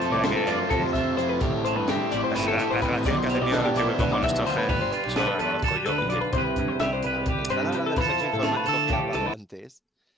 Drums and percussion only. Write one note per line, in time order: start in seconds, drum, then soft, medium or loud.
0.01 closed hi-hat medium
0.24 snare loud
0.24 closed hi-hat medium
0.47 snare soft
0.47 closed hi-hat medium
0.71 kick loud
0.71 closed hi-hat medium
0.94 kick medium
0.94 snare soft
0.94 closed hi-hat medium
1.18 closed hi-hat medium
1.41 kick loud
1.41 closed hi-hat medium
1.65 closed hi-hat medium
1.88 snare loud
1.88 closed hi-hat medium
2.12 closed hi-hat medium
2.36 snare soft
2.36 closed hi-hat medium
2.59 closed hi-hat medium
2.82 kick medium
2.82 closed hi-hat medium
3.05 kick loud
3.05 closed hi-hat medium
3.29 closed hi-hat medium
3.52 snare loud
3.52 closed hi-hat medium
3.76 closed hi-hat medium
3.99 kick loud
3.99 closed hi-hat medium
4.22 kick medium
4.22 closed hi-hat medium
4.47 closed hi-hat soft
4.69 kick loud
4.69 crash medium
4.93 closed hi-hat medium
5.16 snare medium
5.16 closed hi-hat medium
5.39 closed hi-hat medium
5.62 kick loud
5.62 closed hi-hat medium
5.86 closed hi-hat medium
6.10 closed hi-hat medium
6.33 kick loud
6.33 closed hi-hat medium
6.56 kick medium
6.56 closed hi-hat medium
6.80 snare medium
6.80 closed hi-hat medium
7.03 closed hi-hat medium
7.26 kick medium
7.26 closed hi-hat medium
7.50 closed hi-hat medium
7.73 closed hi-hat soft
7.96 kick loud
7.96 closed hi-hat medium
8.20 closed hi-hat medium
8.43 snare loud
8.43 closed hi-hat medium
8.66 closed hi-hat medium
8.88 kick loud
8.88 closed hi-hat medium
9.13 snare soft
9.13 closed hi-hat medium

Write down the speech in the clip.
Mira que. La, la- la relación que ha tenido el Piwi con Von Stroheim solo la conozco yo y él. Pero bueno. A ver, están hablando del sexo informático que he hablado antes.